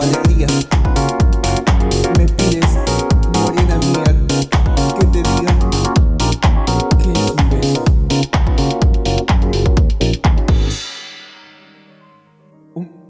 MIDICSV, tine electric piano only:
0, 0, Header, 1, 2, 480
1, 0, Start_track
1, 0, Tempo, 476190
1, 1209, Time_signature, 4, 2, 24, 8
1, 12607, End_track
2, 0, Start_track
2, 0, Title_t, "Tine electric piano"
2, 0, Program_c, 0, 4
2, 0, Note_on_c, 0, 61, 74
2, 0, Note_on_c, 0, 63, 77
2, 0, Note_on_c, 0, 65, 75
2, 0, Note_on_c, 0, 68, 88
2, 101, Note_off_c, 0, 61, 0
2, 102, Note_off_c, 0, 63, 0
2, 103, Note_off_c, 0, 65, 0
2, 104, Note_off_c, 0, 68, 0
2, 126, Note_on_c, 0, 59, 87
2, 130, Note_on_c, 0, 61, 77
2, 132, Note_on_c, 0, 63, 75
2, 134, Note_on_c, 0, 65, 78
2, 135, Note_on_c, 0, 70, 93
2, 216, Note_off_c, 0, 59, 0
2, 217, Note_off_c, 0, 61, 0
2, 218, Note_off_c, 0, 63, 0
2, 219, Note_off_c, 0, 65, 0
2, 220, Note_off_c, 0, 70, 0
2, 483, Note_on_c, 0, 59, 88
2, 486, Note_on_c, 0, 63, 77
2, 487, Note_on_c, 0, 61, 80
2, 490, Note_on_c, 0, 65, 78
2, 492, Note_on_c, 0, 70, 95
2, 580, Note_off_c, 0, 59, 0
2, 582, Note_off_c, 0, 61, 0
2, 582, Note_off_c, 0, 63, 0
2, 584, Note_off_c, 0, 65, 0
2, 585, Note_off_c, 0, 70, 0
2, 847, Note_on_c, 0, 59, 82
2, 849, Note_on_c, 0, 61, 79
2, 852, Note_on_c, 0, 63, 77
2, 853, Note_on_c, 0, 65, 74
2, 854, Note_on_c, 0, 71, 89
2, 938, Note_off_c, 0, 59, 0
2, 938, Note_off_c, 0, 61, 0
2, 940, Note_off_c, 0, 63, 0
2, 941, Note_off_c, 0, 65, 0
2, 941, Note_off_c, 0, 71, 0
2, 962, Note_on_c, 0, 58, 94
2, 964, Note_on_c, 0, 61, 88
2, 966, Note_on_c, 0, 65, 86
2, 967, Note_on_c, 0, 66, 87
2, 970, Note_on_c, 0, 70, 103
2, 1418, Note_off_c, 0, 58, 0
2, 1419, Note_off_c, 0, 61, 0
2, 1420, Note_off_c, 0, 65, 0
2, 1421, Note_off_c, 0, 66, 0
2, 1422, Note_off_c, 0, 70, 0
2, 1444, Note_on_c, 0, 58, 88
2, 1445, Note_on_c, 0, 61, 80
2, 1445, Note_on_c, 0, 65, 78
2, 1449, Note_on_c, 0, 66, 81
2, 1451, Note_on_c, 0, 70, 94
2, 1594, Note_off_c, 0, 58, 0
2, 1595, Note_off_c, 0, 61, 0
2, 1595, Note_off_c, 0, 65, 0
2, 1597, Note_off_c, 0, 66, 0
2, 1598, Note_off_c, 0, 70, 0
2, 1811, Note_on_c, 0, 58, 82
2, 1813, Note_on_c, 0, 61, 73
2, 1814, Note_on_c, 0, 65, 73
2, 1817, Note_on_c, 0, 66, 74
2, 1817, Note_on_c, 0, 68, 87
2, 2023, Note_off_c, 0, 58, 0
2, 2024, Note_off_c, 0, 61, 0
2, 2024, Note_off_c, 0, 65, 0
2, 2026, Note_off_c, 0, 66, 0
2, 2026, Note_off_c, 0, 68, 0
2, 2053, Note_on_c, 0, 58, 85
2, 2056, Note_on_c, 0, 61, 76
2, 2057, Note_on_c, 0, 65, 76
2, 2058, Note_on_c, 0, 66, 77
2, 2060, Note_on_c, 0, 70, 90
2, 2139, Note_off_c, 0, 58, 0
2, 2140, Note_off_c, 0, 61, 0
2, 2141, Note_off_c, 0, 65, 0
2, 2141, Note_off_c, 0, 66, 0
2, 2142, Note_off_c, 0, 70, 0
2, 2405, Note_on_c, 0, 61, 85
2, 2406, Note_on_c, 0, 63, 79
2, 2409, Note_on_c, 0, 65, 81
2, 2412, Note_on_c, 0, 67, 78
2, 2414, Note_on_c, 0, 70, 93
2, 2501, Note_off_c, 0, 61, 0
2, 2502, Note_off_c, 0, 63, 0
2, 2503, Note_off_c, 0, 65, 0
2, 2504, Note_off_c, 0, 67, 0
2, 2506, Note_off_c, 0, 70, 0
2, 2771, Note_on_c, 0, 61, 81
2, 2772, Note_on_c, 0, 63, 74
2, 2774, Note_on_c, 0, 65, 75
2, 2776, Note_on_c, 0, 67, 76
2, 2779, Note_on_c, 0, 73, 89
2, 2859, Note_off_c, 0, 61, 0
2, 2860, Note_off_c, 0, 63, 0
2, 2861, Note_off_c, 0, 65, 0
2, 2862, Note_off_c, 0, 67, 0
2, 2863, Note_off_c, 0, 73, 0
2, 2886, Note_on_c, 0, 59, 95
2, 2887, Note_on_c, 0, 61, 86
2, 2889, Note_on_c, 0, 66, 88
2, 2892, Note_on_c, 0, 68, 86
2, 2894, Note_on_c, 0, 70, 103
2, 3340, Note_off_c, 0, 59, 0
2, 3341, Note_off_c, 0, 61, 0
2, 3342, Note_off_c, 0, 66, 0
2, 3343, Note_off_c, 0, 68, 0
2, 3344, Note_off_c, 0, 70, 0
2, 3364, Note_on_c, 0, 59, 86
2, 3367, Note_on_c, 0, 61, 83
2, 3369, Note_on_c, 0, 66, 79
2, 3370, Note_on_c, 0, 68, 81
2, 3374, Note_on_c, 0, 70, 97
2, 3515, Note_off_c, 0, 59, 0
2, 3516, Note_off_c, 0, 61, 0
2, 3517, Note_off_c, 0, 66, 0
2, 3518, Note_off_c, 0, 68, 0
2, 3520, Note_off_c, 0, 70, 0
2, 3732, Note_on_c, 0, 59, 82
2, 3733, Note_on_c, 0, 61, 77
2, 3736, Note_on_c, 0, 63, 74
2, 3739, Note_on_c, 0, 65, 76
2, 3741, Note_on_c, 0, 68, 90
2, 3943, Note_off_c, 0, 59, 0
2, 3944, Note_off_c, 0, 61, 0
2, 3945, Note_off_c, 0, 63, 0
2, 3947, Note_off_c, 0, 65, 0
2, 3948, Note_off_c, 0, 68, 0
2, 3970, Note_on_c, 0, 59, 83
2, 3971, Note_on_c, 0, 63, 76
2, 3972, Note_on_c, 0, 61, 76
2, 3974, Note_on_c, 0, 65, 77
2, 3978, Note_on_c, 0, 70, 91
2, 4057, Note_off_c, 0, 59, 0
2, 4058, Note_off_c, 0, 61, 0
2, 4058, Note_off_c, 0, 63, 0
2, 4060, Note_off_c, 0, 65, 0
2, 4061, Note_off_c, 0, 70, 0
2, 4326, Note_on_c, 0, 59, 88
2, 4326, Note_on_c, 0, 61, 79
2, 4328, Note_on_c, 0, 63, 78
2, 4331, Note_on_c, 0, 65, 80
2, 4332, Note_on_c, 0, 70, 96
2, 4421, Note_off_c, 0, 59, 0
2, 4422, Note_off_c, 0, 61, 0
2, 4423, Note_off_c, 0, 63, 0
2, 4424, Note_off_c, 0, 65, 0
2, 4425, Note_off_c, 0, 70, 0
2, 4692, Note_on_c, 0, 61, 77
2, 4693, Note_on_c, 0, 59, 81
2, 4695, Note_on_c, 0, 63, 79
2, 4697, Note_on_c, 0, 65, 76
2, 4700, Note_on_c, 0, 71, 90
2, 4780, Note_off_c, 0, 59, 0
2, 4780, Note_off_c, 0, 61, 0
2, 4781, Note_off_c, 0, 63, 0
2, 4783, Note_off_c, 0, 65, 0
2, 4784, Note_off_c, 0, 71, 0
2, 4805, Note_on_c, 0, 58, 97
2, 4806, Note_on_c, 0, 61, 89
2, 4808, Note_on_c, 0, 65, 85
2, 4809, Note_on_c, 0, 66, 87
2, 4812, Note_on_c, 0, 70, 100
2, 5259, Note_off_c, 0, 58, 0
2, 5260, Note_off_c, 0, 61, 0
2, 5261, Note_off_c, 0, 65, 0
2, 5262, Note_off_c, 0, 66, 0
2, 5263, Note_off_c, 0, 70, 0
2, 5283, Note_on_c, 0, 58, 84
2, 5285, Note_on_c, 0, 61, 85
2, 5286, Note_on_c, 0, 65, 81
2, 5288, Note_on_c, 0, 66, 83
2, 5289, Note_on_c, 0, 70, 99
2, 5434, Note_off_c, 0, 58, 0
2, 5435, Note_off_c, 0, 61, 0
2, 5436, Note_off_c, 0, 65, 0
2, 5437, Note_off_c, 0, 66, 0
2, 5437, Note_off_c, 0, 70, 0
2, 5646, Note_on_c, 0, 58, 84
2, 5650, Note_on_c, 0, 61, 77
2, 5651, Note_on_c, 0, 65, 78
2, 5654, Note_on_c, 0, 66, 76
2, 5656, Note_on_c, 0, 68, 90
2, 5860, Note_off_c, 0, 58, 0
2, 5862, Note_off_c, 0, 61, 0
2, 5863, Note_off_c, 0, 65, 0
2, 5864, Note_off_c, 0, 66, 0
2, 5865, Note_off_c, 0, 68, 0
2, 5887, Note_on_c, 0, 58, 85
2, 5890, Note_on_c, 0, 61, 79
2, 5892, Note_on_c, 0, 65, 79
2, 5895, Note_on_c, 0, 66, 78
2, 5896, Note_on_c, 0, 70, 95
2, 5976, Note_off_c, 0, 58, 0
2, 5977, Note_off_c, 0, 61, 0
2, 5979, Note_off_c, 0, 65, 0
2, 5980, Note_off_c, 0, 66, 0
2, 5980, Note_off_c, 0, 70, 0
2, 6244, Note_on_c, 0, 63, 77
2, 6245, Note_on_c, 0, 61, 86
2, 6248, Note_on_c, 0, 65, 81
2, 6249, Note_on_c, 0, 67, 80
2, 6252, Note_on_c, 0, 70, 96
2, 6341, Note_off_c, 0, 61, 0
2, 6341, Note_off_c, 0, 63, 0
2, 6343, Note_off_c, 0, 65, 0
2, 6343, Note_off_c, 0, 67, 0
2, 6344, Note_off_c, 0, 70, 0
2, 6608, Note_on_c, 0, 61, 85
2, 6610, Note_on_c, 0, 63, 79
2, 6611, Note_on_c, 0, 65, 78
2, 6614, Note_on_c, 0, 67, 78
2, 6616, Note_on_c, 0, 73, 95
2, 6698, Note_off_c, 0, 61, 0
2, 6699, Note_off_c, 0, 63, 0
2, 6700, Note_off_c, 0, 65, 0
2, 6701, Note_off_c, 0, 67, 0
2, 6702, Note_off_c, 0, 73, 0
2, 6720, Note_on_c, 0, 59, 94
2, 6722, Note_on_c, 0, 61, 88
2, 6724, Note_on_c, 0, 66, 86
2, 6725, Note_on_c, 0, 68, 88
2, 6728, Note_on_c, 0, 70, 108
2, 7177, Note_off_c, 0, 59, 0
2, 7178, Note_off_c, 0, 61, 0
2, 7179, Note_off_c, 0, 66, 0
2, 7180, Note_off_c, 0, 68, 0
2, 7181, Note_off_c, 0, 70, 0
2, 7200, Note_on_c, 0, 59, 90
2, 7202, Note_on_c, 0, 61, 84
2, 7204, Note_on_c, 0, 66, 82
2, 7206, Note_on_c, 0, 68, 83
2, 7209, Note_on_c, 0, 70, 98
2, 7353, Note_off_c, 0, 59, 0
2, 7354, Note_off_c, 0, 61, 0
2, 7354, Note_off_c, 0, 66, 0
2, 7356, Note_off_c, 0, 68, 0
2, 7357, Note_off_c, 0, 70, 0
2, 7566, Note_on_c, 0, 59, 81
2, 7567, Note_on_c, 0, 61, 77
2, 7570, Note_on_c, 0, 63, 76
2, 7573, Note_on_c, 0, 65, 75
2, 7574, Note_on_c, 0, 68, 89
2, 7780, Note_off_c, 0, 59, 0
2, 7781, Note_off_c, 0, 61, 0
2, 7782, Note_off_c, 0, 63, 0
2, 7784, Note_off_c, 0, 65, 0
2, 7784, Note_off_c, 0, 68, 0
2, 7807, Note_on_c, 0, 59, 88
2, 7808, Note_on_c, 0, 61, 79
2, 7811, Note_on_c, 0, 63, 76
2, 7813, Note_on_c, 0, 65, 75
2, 7815, Note_on_c, 0, 70, 93
2, 7896, Note_off_c, 0, 59, 0
2, 7896, Note_off_c, 0, 61, 0
2, 7898, Note_off_c, 0, 63, 0
2, 7899, Note_off_c, 0, 65, 0
2, 7900, Note_off_c, 0, 70, 0
2, 8161, Note_on_c, 0, 59, 91
2, 8163, Note_on_c, 0, 61, 80
2, 8167, Note_on_c, 0, 63, 80
2, 8168, Note_on_c, 0, 65, 83
2, 8171, Note_on_c, 0, 70, 94
2, 8259, Note_off_c, 0, 59, 0
2, 8260, Note_off_c, 0, 61, 0
2, 8262, Note_off_c, 0, 63, 0
2, 8263, Note_off_c, 0, 65, 0
2, 8264, Note_off_c, 0, 70, 0
2, 8529, Note_on_c, 0, 59, 86
2, 8530, Note_on_c, 0, 61, 76
2, 8534, Note_on_c, 0, 63, 78
2, 8534, Note_on_c, 0, 65, 81
2, 8537, Note_on_c, 0, 71, 95
2, 8619, Note_off_c, 0, 59, 0
2, 8619, Note_off_c, 0, 61, 0
2, 8621, Note_off_c, 0, 63, 0
2, 8621, Note_off_c, 0, 65, 0
2, 8623, Note_off_c, 0, 71, 0
2, 8643, Note_on_c, 0, 58, 97
2, 8645, Note_on_c, 0, 61, 88
2, 8647, Note_on_c, 0, 65, 86
2, 8648, Note_on_c, 0, 66, 89
2, 8651, Note_on_c, 0, 70, 105
2, 9099, Note_off_c, 0, 58, 0
2, 9100, Note_off_c, 0, 61, 0
2, 9101, Note_off_c, 0, 65, 0
2, 9101, Note_off_c, 0, 66, 0
2, 9103, Note_off_c, 0, 70, 0
2, 9122, Note_on_c, 0, 58, 89
2, 9124, Note_on_c, 0, 61, 81
2, 9126, Note_on_c, 0, 65, 83
2, 9128, Note_on_c, 0, 66, 82
2, 9130, Note_on_c, 0, 70, 93
2, 9274, Note_off_c, 0, 58, 0
2, 9275, Note_off_c, 0, 61, 0
2, 9275, Note_off_c, 0, 65, 0
2, 9277, Note_off_c, 0, 66, 0
2, 9278, Note_off_c, 0, 70, 0
2, 9491, Note_on_c, 0, 58, 82
2, 9492, Note_on_c, 0, 61, 74
2, 9494, Note_on_c, 0, 65, 77
2, 9496, Note_on_c, 0, 66, 75
2, 9500, Note_on_c, 0, 68, 90
2, 9703, Note_off_c, 0, 58, 0
2, 9703, Note_off_c, 0, 61, 0
2, 9704, Note_off_c, 0, 65, 0
2, 9705, Note_off_c, 0, 66, 0
2, 9707, Note_off_c, 0, 68, 0
2, 9731, Note_on_c, 0, 58, 85
2, 9733, Note_on_c, 0, 61, 80
2, 9733, Note_on_c, 0, 65, 79
2, 9737, Note_on_c, 0, 66, 80
2, 9737, Note_on_c, 0, 70, 94
2, 9818, Note_off_c, 0, 58, 0
2, 9819, Note_off_c, 0, 61, 0
2, 9819, Note_off_c, 0, 65, 0
2, 9821, Note_off_c, 0, 66, 0
2, 9821, Note_off_c, 0, 70, 0
2, 10081, Note_on_c, 0, 61, 83
2, 10085, Note_on_c, 0, 63, 77
2, 10086, Note_on_c, 0, 65, 78
2, 10088, Note_on_c, 0, 67, 78
2, 10090, Note_on_c, 0, 70, 92
2, 10179, Note_off_c, 0, 61, 0
2, 10181, Note_off_c, 0, 63, 0
2, 10182, Note_off_c, 0, 65, 0
2, 10182, Note_off_c, 0, 67, 0
2, 10184, Note_off_c, 0, 70, 0
2, 10449, Note_on_c, 0, 61, 82
2, 10451, Note_on_c, 0, 63, 75
2, 10454, Note_on_c, 0, 65, 76
2, 10456, Note_on_c, 0, 67, 77
2, 10458, Note_on_c, 0, 73, 92
2, 10539, Note_off_c, 0, 61, 0
2, 10540, Note_off_c, 0, 63, 0
2, 10541, Note_off_c, 0, 65, 0
2, 10542, Note_off_c, 0, 67, 0
2, 10543, Note_off_c, 0, 73, 0
2, 10559, Note_on_c, 0, 59, 80
2, 10565, Note_on_c, 0, 61, 73
2, 10576, Note_on_c, 0, 68, 74
2, 10584, Note_on_c, 0, 70, 88
2, 10744, Note_off_c, 0, 59, 0
2, 10748, Note_off_c, 0, 61, 0
2, 10754, Note_off_c, 0, 68, 0
2, 10758, Note_off_c, 0, 70, 0
2, 12607, End_track
0, 0, End_of_file